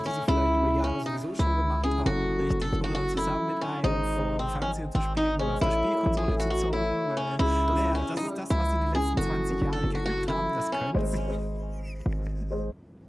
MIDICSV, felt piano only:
0, 0, Header, 1, 2, 480
1, 0, Start_track
1, 0, Key_signature, 4, "minor"
1, 0, Tempo, 444444
1, 303, Time_signature, 4, 2, 24, 8
1, 13746, End_track
2, 0, Start_track
2, 0, Title_t, "Felt piano"
2, 0, Program_c, 0, 0
2, 0, Control_c, 0, 64, 127
2, 0, Note_on_c, 0, 57, 85
2, 0, Note_on_c, 0, 69, 68
2, 0, Note_on_c, 0, 73, 77
2, 0, Note_on_c, 0, 76, 81
2, 299, Note_on_c, 0, 49, 98
2, 304, Note_on_c, 0, 61, 88
2, 309, Note_on_c, 0, 64, 93
2, 313, Note_on_c, 0, 68, 114
2, 319, Control_c, 0, 64, 0
2, 321, Note_off_c, 0, 57, 0
2, 324, Note_off_c, 0, 69, 0
2, 326, Note_off_c, 0, 73, 0
2, 328, Note_off_c, 0, 76, 0
2, 533, Control_c, 0, 64, 127
2, 541, Note_off_c, 0, 49, 0
2, 543, Note_off_c, 0, 61, 0
2, 546, Note_off_c, 0, 64, 0
2, 548, Note_off_c, 0, 68, 0
2, 654, Note_on_c, 0, 49, 73
2, 658, Note_on_c, 0, 61, 67
2, 663, Note_on_c, 0, 64, 71
2, 667, Note_on_c, 0, 68, 78
2, 1298, Note_off_c, 0, 49, 0
2, 1301, Note_off_c, 0, 61, 0
2, 1303, Note_off_c, 0, 64, 0
2, 1305, Note_off_c, 0, 68, 0
2, 1979, Note_on_c, 0, 49, 78
2, 1984, Note_on_c, 0, 61, 75
2, 1988, Note_on_c, 0, 64, 75
2, 1993, Note_on_c, 0, 68, 80
2, 2141, Note_off_c, 0, 49, 0
2, 2143, Note_off_c, 0, 61, 0
2, 2146, Note_off_c, 0, 64, 0
2, 2148, Note_off_c, 0, 68, 0
2, 2215, Note_on_c, 0, 54, 95
2, 2219, Note_on_c, 0, 61, 93
2, 2224, Note_on_c, 0, 64, 96
2, 2228, Note_on_c, 0, 69, 107
2, 2236, Control_c, 0, 64, 0
2, 2397, Control_c, 0, 64, 127
2, 2459, Note_off_c, 0, 54, 0
2, 2461, Note_off_c, 0, 61, 0
2, 2463, Note_off_c, 0, 64, 0
2, 2466, Note_off_c, 0, 69, 0
2, 2568, Note_on_c, 0, 54, 73
2, 2573, Note_on_c, 0, 61, 68
2, 2578, Note_on_c, 0, 64, 66
2, 2582, Note_on_c, 0, 69, 79
2, 2816, Note_off_c, 0, 54, 0
2, 2818, Note_off_c, 0, 61, 0
2, 2820, Note_off_c, 0, 64, 0
2, 2823, Note_off_c, 0, 69, 0
2, 2932, Note_on_c, 0, 54, 75
2, 2937, Note_on_c, 0, 61, 73
2, 2942, Note_on_c, 0, 64, 67
2, 2946, Note_on_c, 0, 69, 82
2, 3257, Note_off_c, 0, 54, 0
2, 3260, Note_off_c, 0, 61, 0
2, 3262, Note_off_c, 0, 64, 0
2, 3265, Note_off_c, 0, 69, 0
2, 3407, Note_on_c, 0, 54, 76
2, 3412, Note_on_c, 0, 61, 72
2, 3417, Note_on_c, 0, 64, 77
2, 3421, Note_on_c, 0, 69, 83
2, 3895, Note_off_c, 0, 54, 0
2, 3898, Note_off_c, 0, 61, 0
2, 3900, Note_off_c, 0, 64, 0
2, 3902, Note_off_c, 0, 69, 0
2, 4138, Note_on_c, 0, 56, 98
2, 4143, Note_on_c, 0, 68, 90
2, 4148, Note_on_c, 0, 72, 98
2, 4153, Note_on_c, 0, 75, 114
2, 4156, Control_c, 0, 64, 0
2, 4316, Control_c, 0, 64, 127
2, 4381, Note_off_c, 0, 56, 0
2, 4383, Note_off_c, 0, 68, 0
2, 4385, Note_off_c, 0, 72, 0
2, 4388, Note_off_c, 0, 75, 0
2, 4497, Note_on_c, 0, 56, 69
2, 4502, Note_on_c, 0, 68, 66
2, 4507, Note_on_c, 0, 72, 62
2, 4511, Note_on_c, 0, 75, 79
2, 5140, Note_off_c, 0, 56, 0
2, 5142, Note_off_c, 0, 68, 0
2, 5145, Note_off_c, 0, 72, 0
2, 5147, Note_off_c, 0, 75, 0
2, 5825, Note_on_c, 0, 56, 78
2, 5829, Note_on_c, 0, 68, 72
2, 5834, Note_on_c, 0, 72, 76
2, 5839, Note_on_c, 0, 75, 88
2, 5984, Note_off_c, 0, 56, 0
2, 5986, Note_off_c, 0, 68, 0
2, 5989, Note_off_c, 0, 72, 0
2, 5991, Note_off_c, 0, 75, 0
2, 6060, Note_on_c, 0, 57, 87
2, 6065, Note_on_c, 0, 69, 95
2, 6070, Note_on_c, 0, 73, 91
2, 6074, Note_on_c, 0, 76, 112
2, 6078, Control_c, 0, 64, 0
2, 6274, Control_c, 0, 64, 127
2, 6302, Note_off_c, 0, 57, 0
2, 6304, Note_off_c, 0, 69, 0
2, 6306, Note_off_c, 0, 73, 0
2, 6309, Note_off_c, 0, 76, 0
2, 6411, Note_on_c, 0, 57, 67
2, 6416, Note_on_c, 0, 69, 66
2, 6420, Note_on_c, 0, 73, 65
2, 6425, Note_on_c, 0, 76, 74
2, 6657, Note_off_c, 0, 57, 0
2, 6659, Note_off_c, 0, 69, 0
2, 6662, Note_off_c, 0, 73, 0
2, 6664, Note_off_c, 0, 76, 0
2, 6776, Note_on_c, 0, 57, 73
2, 6781, Note_on_c, 0, 69, 72
2, 6785, Note_on_c, 0, 73, 70
2, 6790, Note_on_c, 0, 76, 79
2, 7099, Note_off_c, 0, 57, 0
2, 7102, Note_off_c, 0, 69, 0
2, 7104, Note_off_c, 0, 73, 0
2, 7107, Note_off_c, 0, 76, 0
2, 7261, Note_on_c, 0, 57, 85
2, 7265, Note_on_c, 0, 69, 69
2, 7270, Note_on_c, 0, 73, 75
2, 7275, Note_on_c, 0, 76, 81
2, 7742, Note_off_c, 0, 57, 0
2, 7744, Note_off_c, 0, 69, 0
2, 7746, Note_off_c, 0, 73, 0
2, 7749, Note_off_c, 0, 76, 0
2, 7979, Note_on_c, 0, 49, 96
2, 7984, Note_on_c, 0, 61, 89
2, 7988, Note_on_c, 0, 64, 97
2, 7993, Note_on_c, 0, 68, 111
2, 7995, Control_c, 0, 64, 0
2, 8181, Control_c, 0, 64, 127
2, 8221, Note_off_c, 0, 49, 0
2, 8223, Note_off_c, 0, 61, 0
2, 8226, Note_off_c, 0, 64, 0
2, 8228, Note_off_c, 0, 68, 0
2, 8333, Note_on_c, 0, 49, 71
2, 8338, Note_on_c, 0, 61, 67
2, 8342, Note_on_c, 0, 64, 68
2, 8347, Note_on_c, 0, 68, 77
2, 8978, Note_off_c, 0, 49, 0
2, 8980, Note_off_c, 0, 61, 0
2, 8983, Note_off_c, 0, 64, 0
2, 8985, Note_off_c, 0, 68, 0
2, 9660, Note_on_c, 0, 49, 81
2, 9664, Note_on_c, 0, 61, 75
2, 9669, Note_on_c, 0, 64, 70
2, 9674, Note_on_c, 0, 68, 83
2, 9821, Note_off_c, 0, 49, 0
2, 9824, Note_off_c, 0, 61, 0
2, 9826, Note_off_c, 0, 64, 0
2, 9829, Note_off_c, 0, 68, 0
2, 9896, Note_on_c, 0, 54, 91
2, 9900, Note_on_c, 0, 61, 90
2, 9905, Note_on_c, 0, 64, 94
2, 9910, Note_on_c, 0, 69, 108
2, 9916, Control_c, 0, 64, 0
2, 10114, Control_c, 0, 64, 127
2, 10139, Note_off_c, 0, 54, 0
2, 10142, Note_off_c, 0, 61, 0
2, 10144, Note_off_c, 0, 64, 0
2, 10147, Note_off_c, 0, 69, 0
2, 10249, Note_on_c, 0, 54, 70
2, 10254, Note_on_c, 0, 61, 66
2, 10258, Note_on_c, 0, 64, 66
2, 10263, Note_on_c, 0, 69, 73
2, 10496, Note_off_c, 0, 54, 0
2, 10499, Note_off_c, 0, 61, 0
2, 10501, Note_off_c, 0, 64, 0
2, 10503, Note_off_c, 0, 69, 0
2, 10613, Note_on_c, 0, 54, 74
2, 10618, Note_on_c, 0, 61, 66
2, 10622, Note_on_c, 0, 64, 68
2, 10627, Note_on_c, 0, 69, 78
2, 10938, Note_off_c, 0, 54, 0
2, 10940, Note_off_c, 0, 61, 0
2, 10943, Note_off_c, 0, 64, 0
2, 10945, Note_off_c, 0, 69, 0
2, 11089, Note_on_c, 0, 54, 75
2, 11094, Note_on_c, 0, 61, 70
2, 11098, Note_on_c, 0, 64, 72
2, 11103, Note_on_c, 0, 69, 82
2, 11576, Note_off_c, 0, 54, 0
2, 11578, Note_off_c, 0, 61, 0
2, 11581, Note_off_c, 0, 64, 0
2, 11583, Note_off_c, 0, 69, 0
2, 11819, Note_on_c, 0, 56, 96
2, 11824, Note_on_c, 0, 68, 87
2, 11828, Note_on_c, 0, 72, 95
2, 11833, Note_on_c, 0, 75, 109
2, 11836, Control_c, 0, 64, 0
2, 12014, Control_c, 0, 64, 127
2, 12061, Note_off_c, 0, 56, 0
2, 12064, Note_off_c, 0, 68, 0
2, 12066, Note_off_c, 0, 72, 0
2, 12068, Note_off_c, 0, 75, 0
2, 12178, Note_on_c, 0, 56, 68
2, 12183, Note_on_c, 0, 68, 62
2, 12187, Note_on_c, 0, 72, 63
2, 12192, Note_on_c, 0, 75, 80
2, 12820, Note_off_c, 0, 56, 0
2, 12823, Note_off_c, 0, 68, 0
2, 12825, Note_off_c, 0, 72, 0
2, 12827, Note_off_c, 0, 75, 0
2, 13504, Note_on_c, 0, 56, 77
2, 13509, Note_on_c, 0, 68, 70
2, 13514, Note_on_c, 0, 72, 72
2, 13519, Note_on_c, 0, 75, 81
2, 13664, Note_off_c, 0, 56, 0
2, 13666, Note_off_c, 0, 68, 0
2, 13669, Note_off_c, 0, 72, 0
2, 13671, Note_off_c, 0, 75, 0
2, 13746, End_track
0, 0, End_of_file